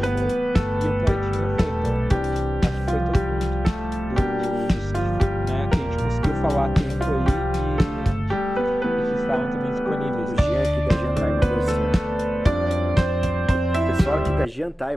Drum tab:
CC |----------------|----------------|----------------|----------------|
HH |xxx-x-x-x-x-x-x-|xxx-x-x-x-x-x-x-|x-x-x-x-x-x-x-x-|x-x-xxx-x-x-x-x-|
SD |----o-------o---|----o-----o-o---|----o-------o---|----o-----o-o---|
FT |----------------|----------------|----------------|----------------|
BD |----o---o---o---|o---o---o---o---|o---o---o---o---|o---o---o---o-o-|

CC |----------------|x---------------|----------------|
HH |----------------|--x-x-x-x-x-x-x-|x-x-x-x-x-x-x-x-|
SD |----------------|----o-----o-o---|----o-------o---|
FT |----------------|------o---------|------o-------o-|
BD |----------------|o---o---o---o---|o---o---o---o---|